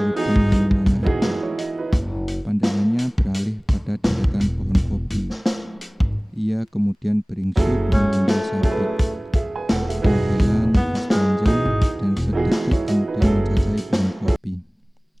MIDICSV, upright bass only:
0, 0, Header, 1, 2, 480
1, 0, Start_track
1, 0, Tempo, 705882
1, 1310, Time_signature, 4, 2, 24, 8
1, 9765, End_track
2, 0, Start_track
2, 0, Title_t, "Upright bass"
2, 0, Program_c, 0, 32
2, 243, Note_on_c, 0, 32, 90
2, 330, Note_off_c, 0, 32, 0
2, 588, Note_on_c, 0, 28, 94
2, 785, Note_off_c, 0, 28, 0
2, 1310, Note_on_c, 0, 30, 111
2, 1616, Note_off_c, 0, 30, 0
2, 2750, Note_on_c, 0, 28, 92
2, 2946, Note_off_c, 0, 28, 0
2, 2990, Note_on_c, 0, 28, 95
2, 3186, Note_off_c, 0, 28, 0
2, 3230, Note_on_c, 0, 28, 111
2, 3427, Note_off_c, 0, 28, 0
2, 3471, Note_on_c, 0, 30, 91
2, 3580, Note_off_c, 0, 30, 0
2, 4083, Note_on_c, 0, 32, 95
2, 4171, Note_off_c, 0, 32, 0
2, 5150, Note_on_c, 0, 30, 111
2, 5456, Note_off_c, 0, 30, 0
2, 6591, Note_on_c, 0, 28, 91
2, 6787, Note_off_c, 0, 28, 0
2, 6830, Note_on_c, 0, 28, 98
2, 7027, Note_off_c, 0, 28, 0
2, 7070, Note_on_c, 0, 28, 108
2, 7267, Note_off_c, 0, 28, 0
2, 7308, Note_on_c, 0, 30, 89
2, 7418, Note_off_c, 0, 30, 0
2, 7924, Note_on_c, 0, 32, 95
2, 8011, Note_off_c, 0, 32, 0
2, 8271, Note_on_c, 0, 28, 97
2, 8467, Note_off_c, 0, 28, 0
2, 8990, Note_on_c, 0, 30, 114
2, 9296, Note_off_c, 0, 30, 0
2, 9765, End_track
0, 0, End_of_file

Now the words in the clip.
lubang yang menganga itu. Pandangannya beralih pada deretan pohon kopi. Ia kemudian beringsut mengambil sabit, menghela nafas panjang, dan sedetik kemudian mencacai pohon kopi.